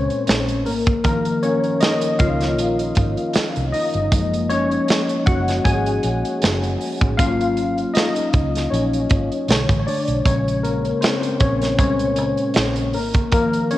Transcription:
0.00 0.23 A#2 medium
0.00 0.24 G#3 medium
0.00 0.67 A#3 medium
0.00 0.68 C4 medium
0.00 0.68 C#4 medium
0.00 0.66 A#4 medium
0.00 0.69 C5 medium
0.00 0.70 C#5 medium
0.10 closed hi-hat soft
0.27 0.67 A#1 medium
0.27 snare loud
0.27 closed hi-hat medium
0.49 closed hi-hat medium
0.66 1.32 G#1 loud
0.66 1.03 A#3 medium
0.66 1.03 A#4 medium
0.66 open hi-hat medium
0.86 kick loud
0.86 closed hi-hat medium
1.04 2.16 D#3 medium
1.04 2.16 F3 medium
1.04 1.41 A#3 medium
1.04 1.44 A#4 medium
1.04 kick loud
1.04 closed hi-hat medium
1.25 closed hi-hat soft
1.43 1.61 C#4 medium
1.43 1.60 C#5 medium
1.43 closed hi-hat medium
1.64 closed hi-hat soft
1.81 2.18 D#4 medium
1.81 2.21 D#5 loud
1.81 snare loud
1.81 closed hi-hat medium
2.01 closed hi-hat medium
2.19 2.59 C#2 loud
2.19 3.70 F4 medium
2.19 3.78 F5 loud
2.19 kick medium
2.19 closed hi-hat medium
2.41 snare soft
2.41 closed hi-hat medium
2.59 2.91 A#1 loud
2.59 closed hi-hat medium
2.79 closed hi-hat medium
2.95 3.15 G#1 medium
2.95 kick medium
2.95 closed hi-hat medium
3.17 closed hi-hat soft
3.33 muted fingered electric bass stroke soft
3.33 snare loud
3.33 closed hi-hat medium
3.56 3.72 C2 medium
3.56 closed hi-hat medium
3.72 4.46 D#4 medium
3.72 4.52 D#5 medium
3.72 open hi-hat medium
3.94 4.12 G1 medium
3.94 closed hi-hat medium
4.11 4.77 F#1 loud
4.11 4.64 F3 medium
4.11 4.64 G#3 medium
4.11 4.64 A#3 medium
4.11 kick loud
4.11 closed hi-hat loud
4.34 closed hi-hat medium
4.50 5.23 C#4 medium
4.50 5.29 C#5 loud
4.50 closed hi-hat medium
4.71 closed hi-hat soft
4.88 snare loud
4.88 closed hi-hat medium
5.09 closed hi-hat medium
5.26 5.59 F#1 medium
5.26 5.45 F#4 medium
5.26 5.43 F#5 loud
5.26 kick loud
5.26 closed hi-hat medium
5.48 snare soft
5.48 closed hi-hat medium
5.64 5.98 G#1 loud
5.64 7.15 G#4 medium
5.64 7.23 G#5 loud
5.64 kick medium
5.64 closed hi-hat medium
5.86 closed hi-hat medium
6.03 6.21 A#1 medium
6.03 closed hi-hat medium
6.25 closed hi-hat soft
6.42 6.75 F#1 medium
6.42 snare loud
6.42 closed hi-hat medium
6.63 closed hi-hat medium
6.81 open hi-hat medium
7.01 7.19 A1 medium
7.01 kick loud
7.01 closed hi-hat medium
7.17 7.84 G#1 loud
7.17 7.70 F#3 medium
7.17 7.71 A#3 medium
7.17 7.71 C#4 medium
7.17 7.92 F4 medium
7.17 7.97 F5 loud
7.17 kick loud
7.17 closed hi-hat loud
7.41 closed hi-hat medium
7.57 closed hi-hat medium
7.78 closed hi-hat soft
7.94 8.68 D#4 medium
7.94 8.74 D#5 medium
7.94 snare loud
7.94 closed hi-hat medium
8.16 closed hi-hat medium
8.33 8.66 C#2 loud
8.33 kick loud
8.33 closed hi-hat medium
8.56 snare soft
8.56 closed hi-hat medium
8.70 9.05 A#1 loud
8.70 9.45 C#4 medium
8.70 9.44 C#5 medium
8.70 closed hi-hat medium
8.93 closed hi-hat medium
9.10 9.28 G#1 medium
9.10 kick loud
9.10 closed hi-hat medium
9.32 closed hi-hat soft
9.48 9.66 B1 medium
9.48 10.21 D3 medium
9.48 10.22 A3 soft
9.48 9.78 C#5 medium
9.48 snare loud
9.48 closed hi-hat medium
9.69 9.85 A1 medium
9.69 kick medium
9.69 closed hi-hat medium
9.80 9.87 C#5 medium
9.87 10.23 D4 medium
9.87 10.26 D5 medium
9.87 open hi-hat medium
10.08 10.23 B1 medium
10.08 closed hi-hat medium
10.26 10.91 A#1 loud
10.26 11.37 C#3 medium
10.26 11.37 G#3 medium
10.26 10.62 C#4 medium
10.26 10.65 C#5 medium
10.26 kick loud
10.26 closed hi-hat loud
10.48 closed hi-hat soft
10.63 10.81 A#3 medium
10.63 10.81 A#4 medium
10.63 closed hi-hat medium
10.85 closed hi-hat soft
11.01 11.38 C4 medium
11.01 11.41 C5 medium
11.01 snare loud
11.01 closed hi-hat medium
11.23 closed hi-hat medium
11.40 11.79 A#1 medium
11.40 11.59 C#4 medium
11.40 11.58 C#5 medium
11.40 kick loud
11.40 closed hi-hat medium
11.62 snare soft
11.62 closed hi-hat medium
11.79 12.18 C2 loud
11.79 12.13 A#2 soft
11.79 12.14 G#3 soft
11.79 12.91 C#4 medium
11.79 12.14 C5 soft
11.79 12.98 C#5 medium
11.79 kick loud
11.79 closed hi-hat medium
11.99 closed hi-hat medium
12.16 12.35 C#2 loud
12.16 closed hi-hat medium
12.37 closed hi-hat soft
12.54 12.94 A#1 medium
12.54 snare loud
12.54 closed hi-hat medium
12.76 closed hi-hat medium
12.93 13.60 G#1 loud
12.93 13.31 A#3 medium
12.93 13.31 A#4 medium
12.93 open hi-hat medium
13.13 kick loud
13.13 closed hi-hat medium
13.32 13.77 D#3 medium
13.32 13.77 F3 medium
13.32 13.69 A#3 medium
13.32 13.72 A#4 medium
13.32 kick loud
13.32 closed hi-hat loud
13.53 closed hi-hat soft
13.71 13.77 C#4 medium
13.71 13.77 C#5 loud
13.71 closed hi-hat medium

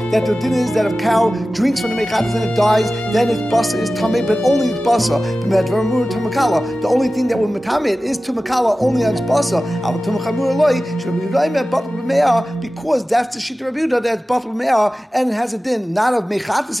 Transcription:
0.00 2.14 A#2 soft
0.00 0.35 F4 soft
0.00 1.27 A4 medium
0.00 0.14 C5 soft
0.22 0.57 C5 soft
0.43 1.09 F3 soft
0.43 0.78 F4 soft
0.67 1.01 D#4 soft
0.87 1.22 F3 soft
1.10 1.31 F#3 soft
1.30 1.96 F3 soft
1.30 1.66 F3 soft
1.54 1.88 F4 soft
1.74 2.10 F3 soft
1.74 2.18 F#5 medium
1.98 2.19 F4 soft
2.17 4.96 A#2 soft
2.17 3.52 F5 medium
2.39 2.74 A#4 soft
2.63 2.97 G#4 soft
2.83 3.19 A#4 soft
3.06 3.76 G#3 soft
3.06 3.42 G#4 soft
3.29 3.66 D4 soft
3.51 3.90 F3 soft
3.51 4.01 D#5 medium
3.76 3.99 F#3 soft
3.99 4.38 F3 soft
3.99 4.75 G#3 soft
3.99 5.00 D5 medium
4.23 4.63 G#4 soft
4.47 4.88 F3 soft
4.73 4.99 G#4 soft
4.98 8.75 A#2 soft
4.98 5.52 C5 medium
5.24 5.68 A#4 soft
5.52 5.96 F#4 soft
5.52 7.30 A#4 medium
5.80 6.25 A#4 soft
6.09 7.03 F#3 soft
6.09 6.56 F#4 soft
6.37 6.86 D#4 soft
6.67 7.19 A#3 soft
6.99 7.33 C4 soft
7.33 8.47 F#3 soft
7.33 7.91 A#3 soft
7.70 8.29 F#4 soft
8.07 8.66 A#3 soft
8.44 8.80 F#4 soft
8.81 12.49 A#2 soft
8.81 12.49 F3 soft
8.81 12.50 A#4 soft
8.88 12.56 A#3 soft
8.94 12.63 C#4 soft
9.01 12.70 F4 soft
9.08 12.76 A#4 soft
9.16 12.84 F5 soft

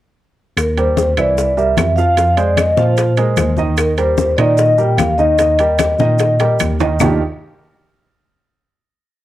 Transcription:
0.57 1.13 D#2 medium
0.57 0.77 A#4 medium
0.57 high bongo medium
0.57 high conga soft
0.57 high timbale medium
0.57 claves medium
0.57 maracas medium
0.77 1.10 G3 medium
0.77 1.10 G4 medium
0.77 1.11 A#4 medium
0.77 1.19 C5 medium
0.77 high bongo soft
0.77 high conga soft
0.77 high timbale medium
0.77 maracas soft
0.97 high bongo medium
0.97 high conga medium
0.97 maracas medium
1.17 1.73 C2 medium
1.17 1.50 E3 medium
1.17 1.51 E4 medium
1.17 1.59 D5 medium
1.17 1.51 E5 medium
1.17 high bongo soft
1.17 high conga soft
1.17 high timbale medium
1.17 claves medium
1.17 maracas soft
1.37 high bongo medium
1.37 high conga soft
1.37 maracas medium
1.57 1.90 G3 medium
1.57 1.90 G4 medium
1.57 1.90 A#4 medium
1.57 1.95 E5 medium
1.57 high conga soft
1.57 maracas soft
1.77 2.71 F2 medium
1.77 high bongo medium
1.77 low bongo medium
1.77 high conga medium
1.77 high timbale medium
1.77 low timbale medium
1.77 claves medium
1.77 maracas medium
1.96 2.14 F3 medium
1.96 2.14 F4 medium
1.96 2.38 F5 medium
1.96 2.14 F5 medium
1.96 high bongo soft
1.96 high conga soft
1.96 maracas soft
2.17 2.34 F3 medium
2.17 2.34 F4 medium
2.17 2.34 F5 medium
2.17 high bongo medium
2.17 high conga soft
2.17 high timbale medium
2.17 maracas medium
2.37 2.70 G#3 medium
2.37 2.70 G#4 medium
2.37 2.70 C5 medium
2.37 2.58 D5 medium
2.37 high bongo soft
2.37 high conga soft
2.37 high timbale medium
2.37 maracas soft
2.57 2.78 D#5 medium
2.57 high bongo medium
2.57 high conga medium
2.57 high timbale medium
2.57 claves medium
2.57 maracas medium
2.77 3.33 A#2 medium
2.77 3.10 F3 medium
2.77 3.10 F4 medium
2.77 3.53 C5 medium
2.77 3.10 F5 medium
2.77 high bongo soft
2.77 high conga medium
2.77 maracas soft
2.97 high bongo medium
2.97 high conga soft
2.97 high timbale medium
2.97 maracas medium
3.17 3.50 G#3 medium
3.17 3.50 G#4 medium
3.17 3.51 A#4 medium
3.17 high bongo soft
3.17 high conga soft
3.17 high timbale medium
3.17 maracas soft
3.37 4.32 D#2 medium
3.37 high bongo medium
3.37 low bongo medium
3.37 high conga medium
3.37 high timbale medium
3.37 claves medium
3.37 maracas medium
3.57 3.90 D#3 medium
3.57 3.91 D#4 medium
3.57 3.91 D#5 medium
3.57 high conga medium
3.57 maracas soft
3.77 3.86 A#4 medium
3.77 high bongo medium
3.77 high conga soft
3.77 high timbale medium
3.77 claves medium
3.77 maracas medium
3.98 4.31 G3 medium
3.98 4.31 G4 medium
3.98 4.31 A#4 medium
3.98 4.35 C5 medium
3.98 high bongo soft
3.98 high conga soft
3.98 high timbale medium
3.98 maracas soft
4.18 high bongo medium
4.18 high conga loud
4.18 maracas medium
4.37 4.94 A#2 medium
4.37 4.71 D#3 medium
4.37 4.71 D#4 medium
4.37 4.56 D5 medium
4.37 4.71 D#5 medium
4.37 high bongo soft
4.37 high timbale medium
4.37 claves medium
4.37 maracas soft
4.57 4.76 D#5 medium
4.57 high bongo medium
4.57 high conga soft
4.57 maracas medium
4.78 5.11 G3 medium
4.78 5.11 G4 medium
4.78 5.11 A#4 medium
4.78 4.99 G5 medium
4.78 high conga soft
4.78 maracas soft
4.98 5.93 D#2 medium
4.98 5.19 F5 medium
4.98 high bongo medium
4.98 low bongo medium
4.98 high conga medium
4.98 high timbale medium
4.98 claves medium
4.98 maracas medium
5.18 5.35 D#3 medium
5.18 5.35 D#4 medium
5.18 6.56 D#5 loud
5.18 5.35 D#5 medium
5.18 high bongo soft
5.18 high conga soft
5.18 maracas soft
5.38 5.56 D#3 medium
5.38 5.56 D#4 medium
5.38 5.56 D#5 medium
5.38 high bongo medium
5.38 high conga soft
5.38 high timbale medium
5.38 maracas medium
5.59 5.93 G3 medium
5.59 5.93 G4 medium
5.59 5.93 A#4 medium
5.59 high bongo soft
5.59 high conga soft
5.59 high timbale medium
5.59 maracas soft
5.79 high bongo medium
5.79 high conga loud
5.79 high timbale medium
5.79 claves medium
5.79 maracas medium
5.99 6.56 A#2 medium
5.99 6.33 D#3 medium
5.99 6.33 D#4 medium
5.99 6.33 D#5 medium
5.99 high bongo soft
5.99 high conga medium
5.99 maracas soft
6.19 high bongo medium
6.19 high conga soft
6.19 high timbale medium
6.19 maracas medium
6.39 6.73 G3 medium
6.39 6.74 G4 medium
6.39 6.74 A#4 medium
6.39 high bongo medium
6.39 high conga soft
6.39 high timbale medium
6.39 maracas soft
6.59 6.96 D#2 medium
6.59 low bongo medium
6.59 high conga medium
6.59 high timbale medium
6.59 claves medium
6.59 maracas medium
6.80 6.97 D#3 medium
6.80 6.97 D#4 medium
6.80 6.97 D#5 medium
6.80 low bongo medium
6.80 high conga medium
6.80 high timbale loud
6.80 maracas soft
6.99 7.19 D#2 medium
6.99 7.20 D#3 medium
6.99 7.20 A#3 medium
6.99 7.20 D4 medium
6.99 7.20 D#4 medium
6.99 7.20 F4 medium
6.99 7.20 G4 medium
6.99 low bongo medium
6.99 low conga loud
6.99 low timbale loud
6.99 claves medium
6.99 maracas medium

